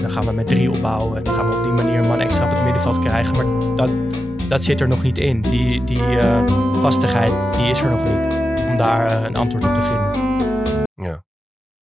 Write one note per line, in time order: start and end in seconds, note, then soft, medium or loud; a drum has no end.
0.00 0.17 G#1 medium
0.00 0.18 G#2 medium
0.00 0.21 F#3 medium
0.00 0.21 A#3 soft
0.00 0.21 C4 medium
0.21 1.22 D#2 medium
0.21 1.23 D#3 soft
0.21 kick soft
0.21 closed hi-hat medium
0.47 1.21 F#3 medium
0.47 1.21 A#3 medium
0.47 1.22 C4 medium
0.47 closed hi-hat soft
0.74 cross-stick soft
0.74 closed hi-hat soft
1.00 kick soft
1.00 closed hi-hat soft
1.25 2.26 A#1 medium
1.25 2.27 A#3 medium
1.25 1.99 D4 medium
1.25 1.83 F4 medium
1.25 2.00 A4 medium
1.25 2.00 C5 medium
1.25 kick medium
1.25 closed hi-hat medium
1.52 closed hi-hat soft
1.77 2.34 E4 medium
1.77 cross-stick soft
1.77 closed hi-hat soft
2.03 2.52 D4 medium
2.03 2.52 A4 medium
2.03 2.52 C5 medium
2.03 closed hi-hat soft
2.29 3.30 F2 medium
2.29 3.32 F3 medium
2.29 2.87 D4 medium
2.29 kick medium
2.29 cross-stick soft
2.29 closed hi-hat soft
2.55 3.04 D4 medium
2.55 3.04 A4 medium
2.55 3.04 C5 medium
2.55 closed hi-hat soft
2.82 3.10 C4 medium
2.82 closed hi-hat soft
3.08 3.82 G#3 medium
3.08 3.82 C4 medium
3.08 4.10 C4 medium
3.08 3.83 D4 medium
3.08 kick medium
3.08 closed hi-hat soft
3.33 4.35 A#1 medium
3.33 4.35 A#2 medium
3.33 kick medium
3.33 cross-stick soft
3.33 closed hi-hat medium
3.61 closed hi-hat soft
3.86 4.38 G#3 soft
3.86 4.38 C4 soft
3.86 4.39 D4 medium
3.86 closed hi-hat soft
4.13 cross-stick medium
4.13 closed hi-hat soft
4.39 5.39 F2 medium
4.39 5.40 F3 medium
4.39 kick medium
4.39 closed hi-hat soft
4.65 5.39 G#3 medium
4.65 5.40 C4 soft
4.65 5.40 D4 medium
4.65 closed hi-hat soft
4.92 cross-stick soft
4.92 closed hi-hat soft
5.17 kick soft
5.17 closed hi-hat soft
5.43 6.44 C2 medium
5.43 6.45 C3 medium
5.43 6.17 G3 medium
5.43 6.18 B3 medium
5.43 6.18 E4 medium
5.43 kick medium
5.43 closed hi-hat medium
5.70 closed hi-hat soft
5.95 6.45 B3 medium
5.95 cross-stick soft
5.95 closed hi-hat soft
6.21 6.69 G3 medium
6.21 6.70 B3 medium
6.21 6.70 E4 medium
6.21 closed hi-hat soft
6.47 7.49 G2 soft
6.47 7.48 G2 medium
6.47 6.73 C4 medium
6.47 kick medium
6.47 cross-stick soft
6.47 closed hi-hat soft
6.73 7.21 G3 medium
6.73 7.21 B3 medium
6.73 7.05 C4 medium
6.73 7.22 E4 medium
6.73 closed hi-hat soft
7.01 7.31 B3 medium
7.01 closed hi-hat soft
7.26 8.00 C4 soft
7.26 7.83 D4 medium
7.26 8.00 F#4 medium
7.26 8.00 B4 medium
7.26 kick soft
7.26 closed hi-hat soft
7.53 8.53 D2 medium
7.53 8.54 D3 medium
7.53 kick medium
7.53 cross-stick medium
7.53 closed hi-hat medium
7.79 9.37 E4 medium
7.79 closed hi-hat soft
8.05 8.78 C4 soft
8.05 8.79 F#4 soft
8.05 8.79 B4 medium
8.05 closed hi-hat soft
8.31 cross-stick medium
8.31 closed hi-hat soft
8.56 9.57 A1 medium
8.56 9.58 A2 medium
8.56 kick soft
8.56 closed hi-hat soft
8.82 9.30 C4 medium
8.82 9.30 F#4 medium
8.82 9.30 B4 medium
8.82 closed hi-hat soft
9.09 cross-stick soft
9.09 closed hi-hat soft
9.34 10.35 B3 medium
9.34 10.35 F#4 medium
9.34 10.35 A4 medium
9.34 kick soft
9.34 closed hi-hat soft
9.61 10.61 G1 medium
9.61 10.63 G3 medium
9.61 10.17 D4 medium
9.61 kick medium
9.61 closed hi-hat medium
9.88 closed hi-hat soft
10.14 10.44 C4 medium
10.14 cross-stick soft
10.14 closed hi-hat soft
10.39 10.86 A3 medium
10.39 10.86 B3 soft
10.39 10.86 F#4 soft
10.39 10.86 A4 medium
10.39 closed hi-hat soft
10.65 10.86 D2 medium
10.65 10.86 D3 medium
10.65 kick soft
10.65 cross-stick medium
10.65 closed hi-hat medium